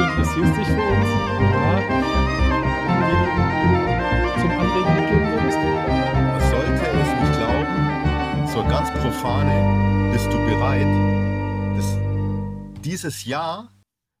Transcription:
Already playing: lute D#3 C4 G4, oboe F5
0.08 oboe D#5, violin section C6 D#6
0.17 double bass section D#2, cello section D#3, lute D#3, viola section C4
0.25 oboe D5, violin section A#5 D6
0.40 double bass section D#2, lute D#3, cello section D#3, viola section C4, oboe C5, violin section G5 C6
0.52 oboe A#4, violin section G5 A#5
0.66 double bass section D#2, lute D#3, cello section D#3, viola section C4
0.78 oboe C5, violin section A5 C6
0.88 double bass section G1, cello section G2, lute G2 A#3 G4, viola section G3, oboe A#4, violin section G5 A#5
1.03 viola section A#3, oboe D5, violin section A#5 D6
1.15 double bass section G1, lute G2, cello section G2, viola section G3
1.27 viola section A#3, oboe C5, violin section A5 C6
1.39 double bass section G1, lute G2, cello section G2, viola section G3, oboe A#4, violin section G5 A#5
1.52 viola section A#3, oboe C5, violin section A5 C6
1.64 double bass section G1, lute G2, cello section G2, viola section G3
1.76 viola section A#3, oboe A#4, violin section G5 A#5
1.87 double bass section C2, cello section C3, lute C3 D#4 G4, viola section C4, oboe C5, violin section G5 C6
2.01 viola section D#4, oboe D5, violin section A#5 D6
2.14 double bass section C2, cello section C3, lute C3, viola section C4
2.26 viola section D#4, oboe D#5, violin section C6 D#6
2.38 double bass section C2, lute C3, cello section C3, viola section C4, oboe D5, violin section A#5 D6
2.50 viola section D#4, oboe C5, violin section A5 C6
2.62 double bass section C2, cello section C3, lute C3, viola section C4, oboe A#4, violin section G5 A#5
2.76 viola section D#4
2.84 cello section F2, lute A3 F4, viola section F4, violin section F5
2.88 double bass section F1, lute F2, oboe A4, violin section A5
2.99 viola section D#4, oboe C5, violin section A5 C6
3.13 double bass section F1, cello section F2, lute F2, viola section F4
3.25 viola section D#4, oboe A#4, violin section G5 A#5
3.37 double bass section F1, lute F2, cello section F2, viola section F4, oboe A4, violin section F5 A5
3.49 viola section D#4, oboe A#4, violin section G5 A#5
3.62 double bass section F1, cello section F2, lute F2, viola section F4
3.73 viola section D#4, oboe A4, violin section F5 A5
3.82 lute A#3 D4 F4, violin section F5
3.86 double bass section A#1, lute A#2, cello section A#2, viola section F4, oboe A#4, violin section A#5
3.98 viola section D4, oboe C5, violin section A5 C6
4.11 double bass section A#1, cello section A#2, lute A#2, viola section F4
4.23 viola section D4, oboe D5, violin section A#5 D6
4.36 double bass section A#1, lute A#2, cello section A#2, viola section F4, oboe A#4, violin section F5 A#5
4.49 viola section D4, oboe C5, violin section A5 C6
4.61 double bass section A#1, cello section A#2, lute A#2, viola section F4, oboe D5, violin section A#5 D6
4.74 viola section D4
4.82 lute A#3 D#4 G4
4.86 double bass section D#2, cello section D#3, lute D#3, oboe G4, viola section G4, violin section D#5 G5
4.98 viola section D#4, oboe A#4, violin section G5 A#5
5.11 double bass section D#2, cello section D#3, lute D#3, viola section G4
5.23 viola section D#4, oboe A4, violin section F5 A5
5.36 double bass section D#2, cello section D#3, lute D#3, oboe G4, viola section G4, violin section D#5 G5
5.48 viola section D#4, oboe A#4, violin section G5 A#5
5.62 double bass section D#2, cello section D#3, lute D#3, viola section G4
5.74 viola section D#4, oboe A4, violin section F5 A5
5.84 double bass section C2, cello section C3, lute C4 D#4 G4, violin section D#5 G5
5.88 lute C3, viola section C4, oboe G4
6.02 viola section D#4, oboe A#4, violin section G5 A#5
6.13 double bass section C2, cello section C3, lute C3, viola section C4, oboe A4, violin section F5 A5
6.28 viola section D#4
6.39 double bass section C2, cello section C3, lute C3, viola section C4, oboe G4, violin section D#5 G5
6.52 oboe D#4, viola section D#4, violin section C5 D#5
6.66 double bass section C2, cello section C3, lute C3, viola section C4
6.79 viola section D#4, oboe F4, violin section D5 F5
6.89 lute C4 F#4, violin section D5 F#5
6.93 double bass section D2, cello section D3, lute D3, viola section D4, oboe F#4
7.07 viola section C4, oboe G4, violin section D#5 G5
7.20 double bass section D2, cello section D3, lute D3, viola section D4, oboe A4, violin section F#5 A5
7.35 viola section C4
7.47 double bass section D2, cello section D3, lute D3, viola section D4, oboe F#4, violin section D5 F#5
7.60 viola section C4, oboe A4, violin section F#5 A5
7.76 double bass section D2, cello section D3, lute D3, viola section D4
7.89 viola section C4, oboe G4, violin section D#5 G5
8.03 double bass section D2, cello section D3, lute D3, viola section D4, oboe F#4, violin section D5 F#5
8.18 viola section C4, oboe F#4, violin section D5 F#5
8.34 double bass section D2, cello section D3, lute D3, viola section D4
8.48 viola section C4, oboe G4, violin section D#5 G5
8.63 double bass section D2, cello section D3, lute D3, viola section D4, oboe A4, violin section F#5 A5
8.79 viola section C4
8.94 double bass section D2, cello section D3, lute D3, viola section D4
9.10 viola section C4
9.24 double bass section G1, cello section G2, lute G3, viola section D4, violin section A#4 A#5, oboe A#4
9.33 lute A#3
9.41 lute D4
9.47 lute G4
9.54 lute D5

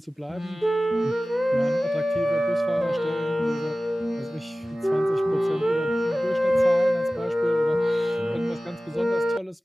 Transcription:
0.29 tanpura F3
0.61 bansuri A4
0.90 tanpura A#3
1.11 bansuri A#4
1.28 bansuri C5
1.53 tanpura A#3
1.82 bansuri D5
2.14 tanpura A#2
2.77 tanpura F3
2.82 bansuri C5
2.97 bansuri A#4
3.39 tanpura A#3
4.00 tanpura A#3
4.62 tanpura A#2
4.83 bansuri G4
5.25 tanpura F3
5.60 bansuri A#4
5.87 tanpura A#3
6.12 bansuri C5 D5
6.50 tanpura A#3
7.09 tanpura A#2, bansuri C5
7.16 bansuri A4
7.27 bansuri A#4
7.73 tanpura F3
8.34 tanpura A#3
8.94 tanpura A#3, bansuri A#4

